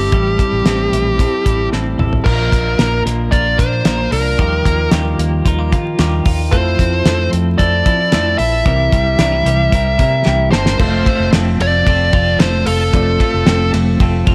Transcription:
Already playing: clean electric guitar G3 C4 E4 A4, lead electric guitar G4
0.12 fingered electric bass A1, clean electric guitar A2 E3 G3 C4 E4 A4, kick, closed hi-hat
0.38 clean electric guitar G3 C4 E4 A4, kick, closed hi-hat
0.53 fingered electric bass A1
0.65 fingered electric bass A1, clean electric guitar A2 E3 G3 C4 E4 A4, snare, closed hi-hat
0.92 fingered electric bass A#1, clean electric guitar E4, closed hi-hat
1.18 clean electric guitar G3 C4 E4 A4, kick, closed hi-hat
1.45 fingered electric bass A1, clean electric guitar G3 C4 E4 A4, kick, closed hi-hat
1.72 fingered electric bass A1, clean electric guitar A2 E3 G3 C4 E4 A4, snare
1.98 fingered electric bass A1, clean electric guitar G3 C4 E4 A4, mid tom
2.13 floor tom
2.24 fingered electric bass A#1, clean electric guitar A#2 F3 A#3 D4 F4 A#4, lead electric guitar A#4, kick, crash
2.51 fingered electric bass A#1, clean electric guitar A#3 D4 F4 A#4, kick, closed hi-hat
2.78 fingered electric bass A#1, clean electric guitar A#2 F3 A#3 D4 F4 A#4, snare, closed hi-hat
3.06 fingered electric bass A#1, clean electric guitar A#3, snare, closed hi-hat
3.31 fingered electric bass A#1, clean electric guitar A#3 D4 F4 A#4, lead electric guitar D5, kick, closed hi-hat
3.58 fingered electric bass A#2, clean electric guitar A#3 D4 F4 A#4, lead electric guitar C5, kick, closed hi-hat
3.85 fingered electric bass A#1, clean electric guitar A#2 F3 A#3 D4 F4 A#4, snare, closed hi-hat
4.11 fingered electric bass C2, clean electric guitar A#3 D4 F4 A#4, lead electric guitar A#4, open hi-hat
4.38 fingered electric bass D#2, clean electric guitar D#3 F3 G3 D#4 F4 G4 A#4, kick, closed hi-hat
4.64 fingered electric bass D#2, clean electric guitar A#3 D#4 F4 A#4, kick, closed hi-hat
4.91 fingered electric bass D#2, clean electric guitar D#3 G3 D#4 F4 G4 A#4, snare, closed hi-hat
5.18 fingered electric bass D#2, clean electric guitar A#3, closed hi-hat
5.45 fingered electric bass D#2, clean electric guitar G3 D#4 F4 A#4, kick, closed hi-hat
5.59 clean electric guitar G4
5.72 fingered electric bass D#3, clean electric guitar D#4 F4 A#4, kick, closed hi-hat
5.99 fingered electric bass D#2, clean electric guitar D#3 G3 D#4 F4 G4 A#4, snare, closed hi-hat
6.25 fingered electric bass D#2, clean electric guitar D#4 F4 A#4, kick, open hi-hat
6.52 fingered electric bass F2, clean electric guitar F3 A3 C4 E4 A4, upright piano E4 F4 A4, lead electric guitar C5, kick, closed hi-hat
6.79 fingered electric bass F2, clean electric guitar C4 E4 A4, kick, closed hi-hat
7.06 fingered electric bass F2, clean electric guitar F3 A3 C4 E4 A4, snare, closed hi-hat
7.33 fingered electric bass F2, clean electric guitar C4, closed hi-hat
7.58 fingered electric bass F2, clean electric guitar A3 C4 E4, lead electric guitar D5, kick, closed hi-hat
7.63 clean electric guitar A4
7.86 fingered electric bass F3, clean electric guitar C4 E4 A4, kick, closed hi-hat
8.12 fingered electric bass F2, clean electric guitar F3 A3 C4 E4 A4, snare, closed hi-hat
8.38 fingered electric bass A#1, clean electric guitar C4 E4 A4, lead electric guitar E5, open hi-hat
8.66 fingered electric bass C2, clean electric guitar C3 E3 G3 C4 E4 G4 A#4, upright piano C4 E4 A#4, kick, closed hi-hat
8.92 fingered electric bass C2, clean electric guitar G3 C4 G4 A#4, kick, closed hi-hat
9.18 fingered electric bass C2, clean electric guitar C3 E3 G3 C4 D4 G4 A#4, snare, closed hi-hat
9.32 clean electric guitar E4
9.46 fingered electric bass C2, clean electric guitar G3, closed hi-hat
9.72 fingered electric bass C2, clean electric guitar G3 C4 E4 G4 A#4, kick, closed hi-hat
9.98 fingered electric bass C3, clean electric guitar G3 A#3 C4 G4 A#4, upright piano E5, kick, closed hi-hat
10.25 fingered electric bass C2, clean electric guitar C3 E3 G3 C4 E4 G4 A#4, upright piano G5, snare
10.51 fingered electric bass G1, clean electric guitar A#3 C4 G4 A#4, lead electric guitar C5, upright piano A5, snare
10.55 clean electric guitar G3
10.66 snare
10.79 fingered electric bass F1, clean electric guitar F3 A3 C4 F4 A4, upright piano C4 F4 A4 C5, kick, crash
11.05 clean electric guitar A3 C4 F4 A4, kick, ride
11.20 fingered electric bass F1
11.33 fingered electric bass F1, clean electric guitar F3 A3 C4 F4 A4, snare, ride
11.60 fingered electric bass F1, clean electric guitar A3, lead electric guitar D5, ride
11.86 fingered electric bass F1, clean electric guitar A3 C4 F4 A4, kick, ride
12.13 fingered electric bass F1, clean electric guitar C4 F4 A4, kick, ride
12.40 fingered electric bass F1, clean electric guitar F3 A3 C4 F4 A4, lead electric guitar C5, snare, ride
12.66 fingered electric bass F1, clean electric guitar C4 F4 A4, lead electric guitar A4, open hi-hat, ride
12.93 fingered electric bass F1, clean electric guitar F3 A3 C4 F4 A4, upright piano C4 F4 A4 D5, kick, hi-hat pedal, ride
13.20 clean electric guitar A3 C4 F4 A4, kick, ride
13.34 fingered electric bass F1
13.46 fingered electric bass F1, clean electric guitar F3 A3 C4 F4 A4, snare, ride
13.73 fingered electric bass F1, clean electric guitar A3, snare, ride
14.00 fingered electric bass F1, clean electric guitar A3 C4 F4 A4, kick, ride
14.26 fingered electric bass F1, clean electric guitar C4 F4 A4, kick, ride

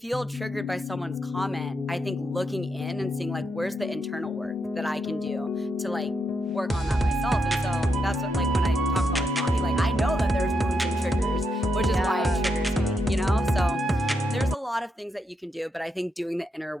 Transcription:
0.12 tine electric piano C#3
0.33 tine electric piano B3
0.54 tine electric piano C#4
0.94 tine electric piano C#3
1.15 tine electric piano B3
1.36 tine electric piano C#3
1.77 tine electric piano C#3
1.97 tine electric piano B3
2.19 tine electric piano C#4
2.59 tine electric piano C#3
2.80 tine electric piano B3
3.00 tine electric piano C#3
3.42 tine electric piano G#3
3.62 tine electric piano B3
3.82 tine electric piano F#4
4.24 tine electric piano G#3
4.44 tine electric piano B3
4.64 tine electric piano G#3
5.06 tine electric piano G#3
5.26 tine electric piano B3
5.47 tine electric piano F#4
5.87 tine electric piano G#3
6.08 tine electric piano B3
6.29 tine electric piano G#3
6.70 808-style bass C#2, tine electric piano C#3, ambient pad B3 E4 C#5, flute G#5, kick, closed hi-hat, crash, impact
6.80 closed hi-hat
6.91 808-style bass C#2, tine electric piano B3, kick, closed hi-hat
7.01 kick, closed hi-hat
7.11 tine electric piano C#4, closed hi-hat
7.22 closed hi-hat
7.32 808-style bass G#2, kick, closed hi-hat
7.42 closed hi-hat
7.52 tine electric piano C#3, clap, closed hi-hat
7.62 closed hi-hat
7.72 tine electric piano B3, closed hi-hat
7.83 808-style bass C#2, kick, closed hi-hat
7.93 tine electric piano C#3, flute B5, closed hi-hat
8.13 flute A5, closed hi-hat
8.34 808-style bass C#2, tine electric piano C#3, flute B5, closed hi-hat
8.45 closed hi-hat
8.55 808-style bass C#2, tine electric piano B3, kick, closed hi-hat
8.65 kick, closed hi-hat
8.75 tine electric piano C#4, flute C#6, closed hi-hat
8.86 closed hi-hat
8.96 808-style bass B1, kick, open hi-hat
9.06 closed hi-hat
9.16 tine electric piano C#3, flute B5, clap, closed hi-hat
9.27 closed hi-hat
9.37 tine electric piano B3, clap, closed hi-hat
9.47 808-style bass C#2, kick, closed hi-hat
9.58 tine electric piano C#3, closed hi-hat
9.78 808-style bass C#2, kick, closed hi-hat
9.99 808-style bass G#1, ambient pad G#3 F#4 B4, tine electric piano G#3, flute G#5, kick, closed hi-hat
10.09 closed hi-hat
10.19 808-style bass G#1, tine electric piano B3, kick, closed hi-hat
10.30 kick, closed hi-hat
10.39 tine electric piano F#4, closed hi-hat
10.50 808-style bass D#2, closed hi-hat
10.60 808-style bass D#2, kick, closed hi-hat
10.71 closed hi-hat
10.81 tine electric piano G#3, clap, closed hi-hat
10.91 closed hi-hat
11.01 tine electric piano B3, closed hi-hat
11.12 808-style bass G#1, kick, closed hi-hat
11.22 tine electric piano G#3, flute B5, closed hi-hat
11.43 flute A5, closed hi-hat
11.63 808-style bass G#1, tine electric piano G#3, flute B5, closed hi-hat
11.73 closed hi-hat
11.83 808-style bass G#1, tine electric piano B3, kick, closed hi-hat
11.94 kick, closed hi-hat
12.04 tine electric piano F#4, flute G#5, closed hi-hat
12.25 808-style bass G#1, kick, open hi-hat
12.35 closed hi-hat
12.45 tine electric piano G#3, clap, closed hi-hat
12.56 closed hi-hat
12.65 tine electric piano B3, clap, closed hi-hat
12.76 808-style bass G#2, kick, closed hi-hat
12.86 tine electric piano G#3, closed hi-hat
12.97 808-style bass F#1, closed hi-hat
13.07 808-style bass G#1, kick, closed hi-hat
13.12 closed hi-hat
13.17 closed hi-hat
13.23 closed hi-hat
13.27 808-style bass C#2, tine electric piano C#3, ambient pad B3 E4 C#5, flute G#5, kick, closed hi-hat
13.38 closed hi-hat
13.48 808-style bass C#2, tine electric piano B3, kick, closed hi-hat
13.58 kick, closed hi-hat
13.69 tine electric piano C#4, closed hi-hat
13.79 closed hi-hat
13.89 808-style bass G#2, kick, closed hi-hat
14.00 closed hi-hat
14.09 tine electric piano C#3, clap, closed hi-hat
14.20 closed hi-hat
14.30 tine electric piano B3, closed hi-hat
14.41 808-style bass C#2, kick, closed hi-hat
14.51 tine electric piano C#3, flute B5, closed hi-hat

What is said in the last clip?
feel triggered by someone's comment, I think looking in and seeing like, where's the internal work that I can do to like work on that myself. And so that's what, like when I talk about my body, like I know that there's wounds and triggers, which is why it triggers me, you know? Mm-hmm. So there's a lot of things that you can do, but I think doing the inner